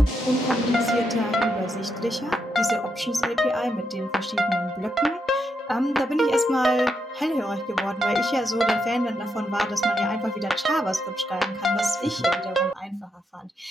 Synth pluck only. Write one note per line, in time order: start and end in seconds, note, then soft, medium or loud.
0.74 0.83 F5 medium
0.88 0.94 F5 medium
1.34 1.41 F5 medium
1.42 1.59 F5 medium
2.56 2.65 F5 medium
2.70 2.75 F5 medium
3.38 3.52 D#5 medium
4.38 4.47 F5 medium
4.52 4.57 F5 medium
4.97 5.04 F5 medium
5.29 5.45 C#5 medium
6.19 6.28 A#4 medium
6.33 6.39 A#4 medium
6.65 6.74 D#5 medium
6.79 6.85 D#5 medium
8.01 8.10 F5 medium
8.16 8.21 F5 medium
8.61 8.68 F5 medium
8.70 8.86 F5 medium
9.83 9.92 F5 medium
9.97 10.03 F5 medium
10.65 10.80 D#5 medium
11.65 11.74 F5 medium
11.79 11.84 F5 medium
12.24 12.31 F5 medium
12.56 12.73 C#5 medium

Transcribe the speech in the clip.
Unkomplizierter, übersichtlicher. Diese Options API mit den verschiedenen Blöcken. Ähm, da bin ich erstmal hellhörig geworden, weil ich ja so der Fan dann davon war, dass man ja einfach wieder JavaScript schreiben kann, was ich ja wiederum einfacher fand.